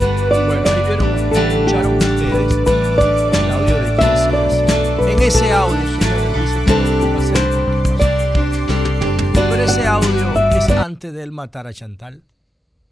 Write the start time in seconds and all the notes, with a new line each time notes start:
Already playing: G3 D4 B4 F#5 D6
0.00 G1 G3 B3 D4 F#4 B4, kick, shaker
0.17 shaker
0.31 F#4 D5, shaker
0.35 B3 D4
0.49 shaker
0.65 F#1 G3 B3 D5, snare, shaker
0.69 D4 F#4
0.84 shaker
0.99 A1 A3 D4 G4 A4 D5 D6, kick
1.03 G3 A3 D5
1.17 shaker
1.31 A1 A2 A4, shaker
1.35 D3 G3 A3 D4 G4
1.50 shaker
1.67 G4
1.83 A1, shaker
2.01 G3 A3 D4 G4, snare, shaker
2.17 shaker
2.32 A1 B4, shaker
2.51 kick, shaker
2.66 A1 G3 A3 D4 B4, kick, shaker
2.71 G4
2.84 shaker
2.98 G4 D5, kick, shaker
3.03 G3 A3 D4
3.17 shaker
3.32 F#1 G3 A3 D4 D5, snare, shaker
3.37 G4
3.51 shaker
3.66 A1 G3 A3 D4 G4, kick, shaker
3.86 shaker
3.98 B1 B2 F#3 A3 D4 F#4 E5 F#5 B5 D6, kick, shaker
4.03 A4 B4
4.18 shaker
4.33 D5
4.51 B1, shaker
4.67 F#3 A3 D4 A4, snare, shaker
4.84 shaker
4.98 B1 B4, shaker
5.18 kick, shaker
5.34 B1 F#3 A3 D4 A4, kick, shaker
5.52 shaker
5.68 A3 D4 A4, shaker
5.85 shaker
6.01 A1 F#3 A3 D4 A4, snare, shaker
6.18 shaker
6.34 B1 A3 D4 A4
6.52 shaker
6.66 C2 C3 G3 C4 D4 G4 A4 C5 D5 C6 D6, kick, shaker
6.86 shaker
7.01 G4, shaker
7.18 C2, shaker
7.34 G3 C4 D4 G4 C5, snare, shaker
7.52 shaker
7.68 C2
7.85 kick, shaker
7.99 C2 G3 C4 D4 D5, kick, shaker
8.04 G4
8.19 shaker
8.34 C4 D4 G4, kick
8.52 snare, shaker
8.68 C2 G3 C4 D4 G4 A4, snare
8.85 high tom
9.01 F#1 C4 D4 G4, mid tom
9.19 floor tom
9.34 G1 G3 B3 D4 F#4 B4 D5 F#5 B5, kick, shaker
9.51 shaker
9.68 F#5
9.84 G1, shaker
10.02 G3 B3 D4, snare, shaker
10.06 F#4
10.18 shaker
10.35 G1 E5, shaker
10.52 kick, shaker
10.68 G1 G3 B3 D4 F#4 D5, kick, shaker